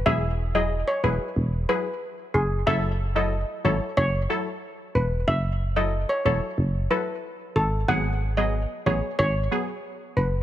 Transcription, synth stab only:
\new Staff \with { instrumentName = "Synth stab" } { \time 4/4 \key fis \dorian \tempo 4 = 92 <fis e' gis'>8. <fis e' gis'>8. <fis e' gis'>8 r8 <fis e' gis'>16 r4 r16 | <fis e' a'>8. <fis e' a'>8. <fis e' a'>8 r8 <fis e' a'>16 r4 r16 | r8. <fis e' a'>8. <fis e' a'>8 r8 <fis e' a'>16 r4 r16 | <fis b gis'>8. <fis b gis'>8. <fis b gis'>8 r8 <fis b gis'>16 r4 r16 | }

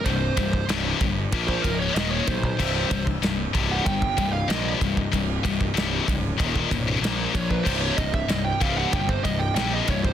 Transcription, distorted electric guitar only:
\new Staff \with { instrumentName = "Distorted electric guitar" } { \clef bass \time 4/4 \key c \phrygian \tempo 4 = 95 <c, g,>8 <c, g,>8 <c, g, c>8 <c, g,>8 <bes, f bes>8 <bes, f>8 <ees, bes, ees>8 <ees, bes,>8 | <c, g, c>8 <c, g,>8 <c, g,>8 <c, g, c>8 <c, g,>8 <c, g,>8 <c, g, c>8 <c, g,>8 | <c, g,>8 <c, g,>8 <c, g, c>8 <c, g,>8 <ees, bes, ees>8 <ees, bes,>8 <bes, f bes>8 <bes, f>8 | <c, g, c>8 <c, g,>8 <c, g,>8 <c, g, c>8 <c, g,>8 <c, g,>8 <c, g, c>8 <c, g,>8 | }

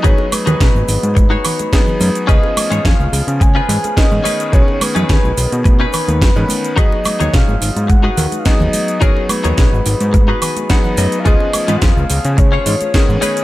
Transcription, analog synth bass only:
\new Staff \with { instrumentName = "Analog synth bass" } { \clef bass \time 4/4 \key gis \dorian \tempo 4 = 107 gis,,16 r8 dis,16 b,,16 gis,,16 gis,,16 gis,8 r4 r16 fis,16 r16 | cis,16 r8 gis,16 eis,16 cis,16 cis,16 cis8 r16 gis,16 r8 gis,16 r8 | b,,16 r8 fis,16 dis,16 b,,16 b,,16 b,8 r8 dis,16 fis,16 gis,16 r8 | gis,,16 r8 dis,16 b,,16 gis,,16 gis,,16 gis,8 r16 dis,16 r8 dis,16 r8 |
gis,,16 r8 dis,16 b,,16 gis,,16 gis,,16 gis,8 r4 r16 fis,16 r16 | cis,16 r8 gis,16 eis,16 cis,16 cis,16 cis8 r16 gis,16 r8 gis,16 r8 | }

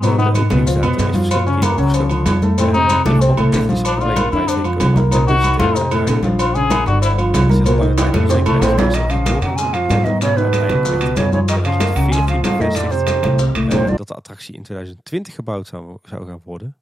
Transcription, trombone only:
\new Staff \with { instrumentName = "Trombone" } { \clef bass \time 4/4 \key bes \minor \tempo 4 = 189 ges8 ces'8 r2. | f'8 des'8 bes8 ges8 f4. r8 | c'8 ees'4 d'8 c'8 r4. | d'8 f'4 e'8 d'8 r4. |
ees'8 ges'4 f'8 ees'8 r4. | f'8 aes'4 ges'8 e'8 r4. | r2 r8 a8 c'8 des8 | ees8 f4 ges8 aes8 f4 ees8 |
des8 ces2~ ces8 des8 des8 | ees8 f4 ges8 aes8 f8 f8 ees8 | d8 c4. r4 c8 d8 | }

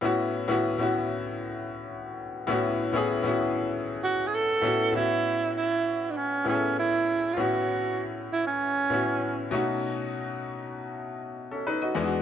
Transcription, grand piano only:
\new Staff \with { instrumentName = "Grand piano" } { \time 4/4 \key a \major \tempo 4 = 98 << { r1 | r1 | r1 | r1 |
r2 r8. <cis' a'>16 <dis' b'>16 <fis' dis''>8 r16 | } \\ { <a, b cis' e' fis'>8. <a, b cis' e' fis'>8 <a, b cis' e' fis'>4.~ <a, b cis' e' fis'>16 r4 | <a, b cis' e' fis'>8. <a, b cis' e' gis'>8 <a, b cis' e' fis'>4.~ <a, b cis' e' fis'>16 r8 <a, b cis' e' fis'>8 | <a, b cis' e' fis'>4.~ <a, b cis' e' fis'>16 r8. <a, b cis' e' gis' a'>4~ <a, b cis' e' gis' a'>16 r16 | <a, b cis' e' fis'>4.~ <a, b cis' e' fis'>16 r8. <a, b cis' e' fis'>4 <b, a cis' dis' fis'>8~ |
<b, a cis' dis' fis'>4~ <b, a cis' dis' fis'>16 r2 r16 <e, gis b d' e' fis'>8 | } >> }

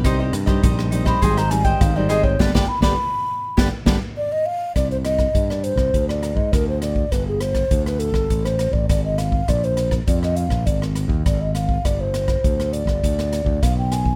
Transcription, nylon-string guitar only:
\new Staff \with { instrumentName = "Nylon-string guitar" } { \clef bass \time 4/4 \key c \minor \tempo 4 = 102 << { <g c' ees'>8 r16 <g c' ees'>8. <g c' ees'>8 <g c' ees'>16 r16 <g c' ees'>8. <g c' ees'>8. | <d g b>16 <d g b>16 r16 <d g b>16 r4 <d g b>16 r16 <d g b>16 r4 r16 | r1 | r1 |
r1 | r1 | } \\ { c4 g,4 aes,4 ees4 | r1 | r1 | r1 |
r1 | r1 | } >> }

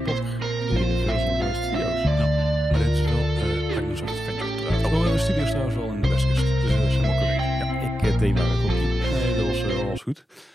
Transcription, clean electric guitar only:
\new Staff \with { instrumentName = "Clean electric guitar" } { \time 6/8 \key bes \lydian \tempo 4. = 60 bes,8 c'8 f'8 c'8 f'8 c'8 | d8 d'8 f'8 d'8 f'8 d'8 | a,8 cis'8 e'8 cis'8 e'8 cis'8 | c8 c'8 e'8 bes16 c'16 e'8 c'8 |
bes,8 c'8 f'8 c'8 f'8 c'8 | }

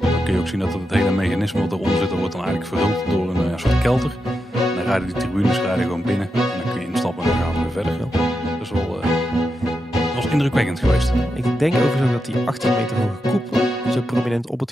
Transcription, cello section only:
\new Staff \with { instrumentName = "Cello section" } { \clef bass \time 12/8 \key e \major \tempo 4. = 67 e,8 e,8 e,8 e,8 e,8 e,8 e,8 e,8 e,8 e,8 e,8 e,8 | b,8 b,8 b,8 b,8 b,8 b,8 b,8 b,8 b,8 b,8 b,8 b,8 | e,8 e,8 e,8 e,8 e,8 e,8 e,8 e,8 e,8 e,8 e,8 e,8 | b,8 b,8 b,8 b,8 b,8 b,8 b,8 b,8 b,8 b,8 b,8 b,8 | }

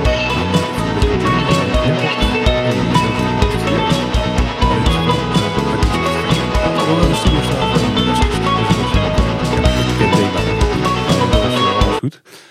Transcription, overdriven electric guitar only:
\new Staff \with { instrumentName = "Overdriven electric guitar" } { \time 5/4 \key b \mixolydian \tempo 4 = 125 <b, fis a dis' a'>8 <a dis' a'>8 <b, fis a dis' a'>8 <a dis' a'>8 <fis a dis' a'>8 <b, fis a dis' a'>8 <fis a dis' a'>8 <a dis' a'>8 <b, fis a dis' a'>8 <a dis' a'>8 | <b, fis a dis' a'>8 <a dis' a'>8 <b, fis a dis' a'>8 <a dis' a'>8 <fis a dis' a'>8 <b, fis a dis' a'>8 <fis a dis' a'>8 <a dis' a'>8 <b, fis a dis' a'>8 <a dis' a'>8 | <e gis b e' gis'>8 <b e' gis'>8 <e gis b e' gis'>8 <b e' gis'>8 <gis b e' gis'>8 <e gis b e' gis'>8 <gis b e' gis'>8 <b e' gis'>8 <e gis b e' gis'>8 <b e' gis'>8 | <b, dis fis b dis' a'>8 <fis b dis' a'>8 <b, dis fis b dis' a'>8 <fis b dis' a'>8 <fis b dis' a'>8 <b, dis fis b dis' a'>8 <fis b dis' a'>8 <fis b dis' a'>8 <b, dis fis b dis' a'>8 <fis b dis' a'>8 |
<b, dis fis b dis' a'>8 <fis b dis' a'>8 <b, dis fis b dis' a'>8 <fis b dis' a'>8 <fis b dis' a'>8 <b, dis fis b dis' a'>8 <fis b dis' a'>8 <fis b dis' a'>8 <b, dis fis b dis' a'>8 <fis b dis' a'>8 | }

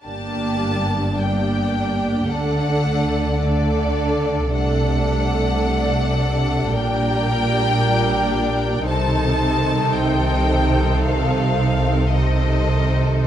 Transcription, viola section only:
\new Staff \with { instrumentName = "Viola section" } { \time 4/4 \key g \minor \tempo 4 = 55 <bes d'>4 <bes d'>4 <a d'>4 <a d'>4 | <a d'>2 <g d'>2 | <ees ees'>2. <ees ees'>4 | }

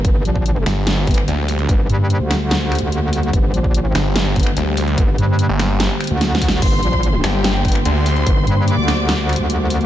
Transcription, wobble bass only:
\new Staff \with { instrumentName = "Wobble bass" } { \clef bass \time 4/4 \key g \minor \tempo 4 = 146 g,,8 bes,,4 r4 g,,8 r4 | g,,8 g,8. d,4. d,4~ d,16 | g,,8 bes,,4 r4 g,,8 r4 | g,,8 g,8. r4. d,4~ d,16 |
g,,8 bes,,4 r4 g,,8 r4 | g,,8 g,8. d,4. d,4~ d,16 | }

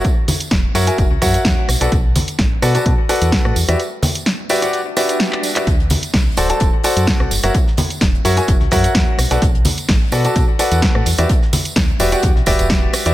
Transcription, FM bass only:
\new Staff \with { instrumentName = "FM bass" } { \clef bass \time 4/4 \key e \minor \tempo 4 = 128 r4 e,,16 r16 fis,16 r16 fis,,16 cis,16 fis,16 r16 e,16 r16 b,,16 b,,16 | b,,8 r8 a,,16 r16 b,16 r16 b,16 r8 e,16 r16 a,16 e,16 e,16 | r1 | d,8 r8 c,16 r16 d,,16 r16 d,,16 r8 fis,16 r16 c,16 fis,,16 fis,,16 |
r4 e,,16 r16 fis,16 r16 fis,,16 cis,16 fis,16 r16 e,16 r16 b,,16 b,,16 | b,,8 r8 a,,16 r16 b,16 r16 b,16 r8 e,16 r16 a,16 e,16 e,16 | r4 d,16 r16 e,,16 r16 e,16 b,,16 e,,16 e,,8 r8 e,16 | }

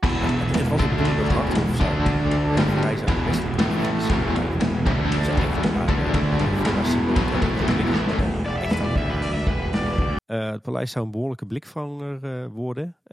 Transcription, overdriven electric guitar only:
\new Staff \with { instrumentName = "Overdriven electric guitar" } { \clef bass \time 4/4 \key e \mixolydian \tempo 4 = 118 <e, b, e>8 <e, b,>8 <e, b,>8 <d a d'>4 <e, b, e>8 <e, b,>8 <d a d'>8~ | <d a d'>4 <g, d g>8 r8 <e, b, e>8 <e, b,>8 <a, e a>4 | <e, b, e>8 <e, b,>8 <e, b,>8 <d a d'>4 <e, b, e>8 <e, b,>8 <d a d'>8 | <d a d'>8 <g, d g>8 <e, b, e>4 <b, fis b>8 <a, e a>8 <e, b, e>8 <a, e a>8 |
r1 | }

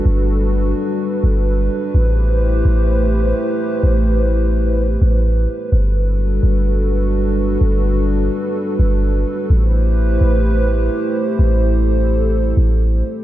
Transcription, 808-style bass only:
\new Staff \with { instrumentName = "808-style bass" } { \clef bass \time 4/4 \key a \dorian \tempo 4 = 127 g,,4. r4 g,,4 r8 | a,,4. a,,4. r4 | a,,2~ a,,8 a,,4 r8 | g,,4. g,,2~ g,,8 |
g,,4. r4 g,,4 r8 | a,,4. a,,4. r4 | a,,2~ a,,8 a,,4 r8 | }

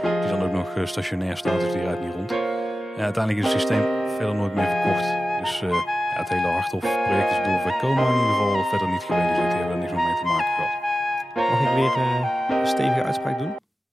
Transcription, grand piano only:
\new Staff \with { instrumentName = "Grand piano" } { \time 4/4 \key f \minor \tempo 4 = 106 <f f' aes' ees''>4. r4 <f f' aes' c''>4 r8 | <bes f' c'' des''>4. r8 <c' g' bes' ees''>8 <c' g' bes' ees''>4 r8 | <f f' aes' ees''>8 <f f' aes' ees''>4. r2 | <bes f' c'' des''>8 <bes f' c'' des'' ees''>4. <c' g' bes' ees''>4. r8 |
<f f' aes' ees''>8 <f f' aes' ees''>4. r2 | <bes f' c'' des''>8 <bes f' c'' ees''>4. <c' g' bes' ees''>4. r8 | }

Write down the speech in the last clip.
Die dan ook nog stationair staat, dus die rijdt niet rond. Ja, uiteindelijk is het systeem verder nooit meer verkocht. Dus uh, ja, het hele Harthof project is door Vekoma in ieder geval verder niet gerealiseerd. Die hebben er niks meer mee te maken gehad. Mag ik weer uh, een stevige uitspraak doen?